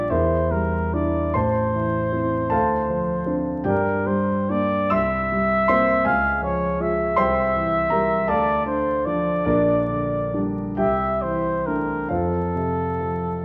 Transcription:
Already playing: A#1 G3 D4 F4 G4 D5 G5
0.10 E2 E4 A#4 C5 E5
0.51 G3 A#4
0.93 D4 E4 D5
1.34 A1 C5 A5 C6
1.74 E3
2.13 C4 E4
2.50 D2 A4 F5 A5
2.90 F3
3.26 C4 D4
3.64 G2 G4 A#4 D5 G5
4.06 G3 C5
4.49 A#3 D4 D5
4.90 C2 E5 C6 E6
5.32 G3
5.68 A#3 C4 C5 C6
6.05 C#2 G#4 F5 G#5
6.42 F3 C#5
6.80 G#3 F4 E5
7.16 C2 C5 G5 C6
7.55 E3
7.90 G3 G4 A#4 A#5
8.28 D2 A4 D5 F5 A5
8.66 D3 C5
9.05 F3 D4 D5
9.45 A#1 D4 A#4 D5
9.88 D3
10.34 G3 D4
10.77 C2 G4 E5 G5
11.22 E3 C5
11.66 A3 D4 A#4
12.09 F2 F4 A4 C5 F5
12.55 C3
13.00 F3

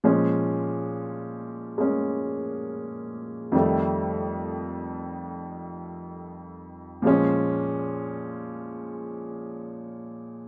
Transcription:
0.04 A#2 F3 G#3 C#4
1.78 G#3 A#3 C#4
3.52 F2 D#3 G3
3.56 A3
7.02 A#2 F3 G#3
7.07 C#4

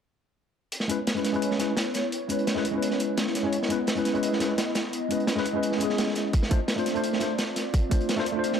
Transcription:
0.72 B3 E4 C#5, closed hi-hat
0.80 snare
0.88 G#3 C#4 E4 B4, closed hi-hat
1.07 snare, closed hi-hat
1.15 G#3 C#4 E4 B4, closed hi-hat
1.25 snare, closed hi-hat
1.32 G#3 C#4 E4 B4, closed hi-hat
1.42 closed hi-hat
1.51 snare
1.58 G#3 C#4 E4 B4, snare, closed hi-hat
1.77 snare, closed hi-hat
1.94 snare, closed hi-hat
2.12 closed hi-hat
2.28 G#3 C#4 E4 B4, closed hi-hat
2.39 closed hi-hat
2.47 snare, closed hi-hat
2.55 G#3 C#4 E4 B4, snare
2.65 closed hi-hat
2.71 G#3 C#4
2.75 E4 B4
2.82 closed hi-hat
2.91 snare
3.00 closed hi-hat
3.17 snare, closed hi-hat
3.27 snare
3.35 snare, closed hi-hat
3.43 G#3 C#4 E4 C#5
3.52 D#5, closed hi-hat
3.63 snare
3.69 G#3 C#4 E4 B4, closed hi-hat
3.87 snare, closed hi-hat
3.96 G#3 C#4 E4 B4, closed hi-hat
4.05 snare, closed hi-hat
4.13 G#3 C#4 E4 B4, closed hi-hat
4.23 closed hi-hat
4.33 snare
4.39 G#3 C#4 E4 B4, snare, closed hi-hat
4.58 snare, closed hi-hat
4.75 snare, closed hi-hat
4.93 closed hi-hat
5.09 G#3 C#4 E4 B4, closed hi-hat
5.20 closed hi-hat
5.27 snare, closed hi-hat
5.36 G#3 C#4 E4 B4, snare
5.45 closed hi-hat
5.53 G#3 C#4 E4 B4
5.63 closed hi-hat
5.72 snare
5.78 G#3 C#4, closed hi-hat
5.82 E4 G#4
5.89 snare
5.98 snare, closed hi-hat
6.07 snare
6.15 snare, closed hi-hat
6.33 C4 F4 D5, kick, closed hi-hat
6.43 snare
6.49 A3 D4 F4 C5, kick, closed hi-hat
6.68 snare, closed hi-hat
6.76 A3 D4 F4 C5, closed hi-hat
6.86 snare, closed hi-hat
6.94 A3 D4 F4 C5, closed hi-hat
7.04 closed hi-hat
7.13 snare
7.20 A3 D4 F4 C5, snare, closed hi-hat
7.38 snare, closed hi-hat
7.56 snare, closed hi-hat
7.74 kick, closed hi-hat
7.90 A3 D4 F4 C5, kick, closed hi-hat
8.01 closed hi-hat
8.09 snare, closed hi-hat
8.16 A3 D4 F4 C5, snare
8.26 closed hi-hat
8.32 A3 D4
8.37 F4 C5
8.44 closed hi-hat
8.53 snare

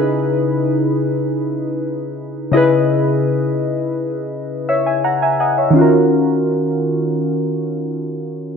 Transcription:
Already playing: C#3 D#4 E4 G#4 B4
2.52 C#3 E4 G#4 D#5
2.57 B4
4.69 C#5 E5
4.86 E5 G#5
5.04 F#5 A#5
5.22 E5 G#5
5.40 D#5 F#5 G#5
5.58 C#5 E5
5.70 D#3 C#4
5.76 F4 F#4
5.81 A#4

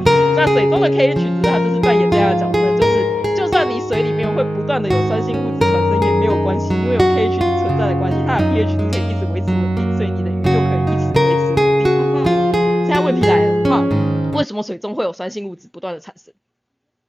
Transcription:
0.05 C#3 A#4
0.47 G#4
0.76 C#4
1.16 F3
1.44 A#4
1.83 G#4
2.12 G#2 F4
2.54 G#4
2.82 G#2 A#4
3.24 G#4
3.53 F#4
3.93 D#3 G#4
4.23 G#3
4.90 G#2 F#4
5.34 C#4
5.61 F#2 A#4
6.02 G#4
6.30 D#4
6.70 F#3
7.00 F#4
7.41 F4
7.69 C#3
8.11 D#4
8.39 F#2 D#4
8.79 G#3
8.93 A#3
9.48 F#3
9.77 A#3
10.44 C#3 F#4
10.87 D#4
11.15 C#3 A#4
11.57 G#4
11.85 F#4
12.24 F3 F4
12.54 G#4
12.95 F#4
13.21 G#2 G#4
13.65 C#4
13.91 G#2 D#3
14.33 D#3

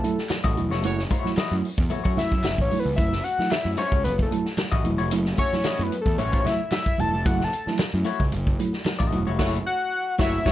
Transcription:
Already playing: A4
0.03 F#3 A3 E4, closed hi-hat, muted conga
0.18 snare
0.29 A3 E4, snare, clap, closed hi-hat, high conga
0.44 A1 A3 E4 F#4 D#5, kick
0.57 E1 F#3 A3 E4, closed hi-hat, high conga
0.71 F1 A3 E4 F#4 C#5, snare
0.84 F#1 F#3 A3 E4 F#4 C#5, closed hi-hat, muted conga
0.99 snare
1.11 A3 E4 F#4 C#5, kick, closed hi-hat
1.25 F#3 A3 E4, muted picked electric bass stroke, snare
1.37 A3 E4 F#4 D#5, muted picked electric bass stroke, snare, clap, closed hi-hat, high conga
1.51 F#2 F#3 A3 E4
1.65 open hi-hat
1.78 E2, kick
1.90 A3 E4 F#4 C#5, closed hi-hat, muted conga
2.04 F#2 A3 E4 F#4 C#5, kick
2.17 F#3 A3 E4 E5, snare, closed hi-hat, muted conga, low conga
2.32 F#2, kick
2.44 F#1 A3 E4, snare, clap, closed hi-hat, high conga
2.58 A1 C#5, kick
2.71 F#3 A3 E4, open hi-hat, high conga
2.79 B4
2.85 C#2, high conga
2.96 F#1 F#3 A3 E4 E5, kick, closed hi-hat, muted conga
3.12 snare
3.24 F#5, closed hi-hat
3.39 F#3 A3 E4, muted picked electric bass stroke, snare
3.51 E5, muted picked electric bass stroke, snare, clap, closed hi-hat, high conga
3.65 F#2 F#3 A3 E4
3.77 A3 E4 F#4 C#5, closed hi-hat
3.92 C#2, kick
4.04 F#1 B4, closed hi-hat, muted conga
4.19 A4, kick
4.31 F#3 A3 E4, closed hi-hat, muted conga
4.46 snare
4.57 A3 E4, snare, clap, closed hi-hat, high conga
4.72 A1 A3 E4 F#4 D#5, kick
4.84 E1 F#3 A3 E4, closed hi-hat, high conga
4.98 F1 A3 E4 F#4 C#5
5.11 F#1 F#3 A3 E4, closed hi-hat, muted conga
5.25 snare
5.38 A3 E4 F#4 C#5, kick, closed hi-hat
5.53 F#3 A3 E4, muted picked electric bass stroke, snare
5.64 A3 E4 F#4 D#5, muted picked electric bass stroke, snare, clap, closed hi-hat, high conga
5.79 F#2 F#3 A3 E4 B4
5.92 closed hi-hat
6.01 A4
6.06 E2, kick
6.18 A1 A3 E4 F#4 C#5, closed hi-hat, muted conga
6.32 A3 E4 F#4 C#5, kick
6.45 F#3 A3 E4 E5, snare, closed hi-hat, muted conga, low conga
6.71 A3 E4 E5, snare, clap, closed hi-hat, high conga
6.86 kick
6.98 E1 F#3 A3 E4 A5, closed hi-hat, high conga
7.14 F1
7.25 F#1 F#3 A3 E4 F#5, kick, closed hi-hat, muted conga
7.41 A5, snare
7.53 closed hi-hat
7.67 F#3 A3 E4, muted picked electric bass stroke, snare
7.78 muted picked electric bass stroke, snare, clap, closed hi-hat, high conga
7.94 F#2 F#3 A3 E4
8.05 A3 E4 F#4 C#5, closed hi-hat
8.20 C#2, kick
8.32 F#1, closed hi-hat, muted conga
8.47 kick
8.59 F#3 A3 E4, closed hi-hat, muted conga
8.73 snare
8.85 A3 E4, snare, clap, closed hi-hat, high conga
8.99 A1 A3 E4 F#4 D#5, kick
9.12 E1 F#3 A3 E4, closed hi-hat, high conga
9.27 F1 A3 E4 F#4 C#5
9.39 F#1 F#3 A3 E4 F#4 C#5, kick, snare, crash
9.66 F#5
10.19 F#1 F#3 A3 E4 F#4 C#5 E5, kick, snare
10.45 F#1 F#3 A3 E4 F#4 C#5, kick, snare, crash

